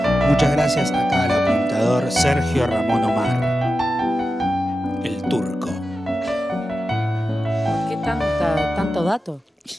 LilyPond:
<<
  \new Staff \with { instrumentName = "Grand piano" } { \time 3/4 \key b \minor \tempo 4 = 162 d''8 e''8 fis''8 e''8 fis''8 g''8 | fis''8 d''8 e''2 | fis''4. e''8 g''8 e''8 | fis''8 e''8 g''8 a''8 g''8 fis''8 |
g''2 fis''4~ | fis''4 e''8 d''8 fis''8 e''8 | fis''4. e''8 g''4 | fis''8 d''4 fis''4. | }
  \new Staff \with { instrumentName = "Grand piano" } { \time 3/4 \key b \minor b,,4 <b d'>4 <fis b d'>4 | fis,4 <b d'>4 <fis b d'>4 | e,4 <b e'>4 <g b e'>4 | b,4 <b e'>4 <g b e'>4 |
fis,4 <b d'>4 <fis b d'>4 | fis,4 <ais cis'>4 <fis ais cis'>4 | a,4 <a cis'>4 <e a cis'>4 | d,4 <a d'>4 <fis a d'>4 | }
>>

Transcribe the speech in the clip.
Muchas gracias acá al apuntador Sergio Ramón Omar, el turco, ¿Por qué tanta, tanto dato?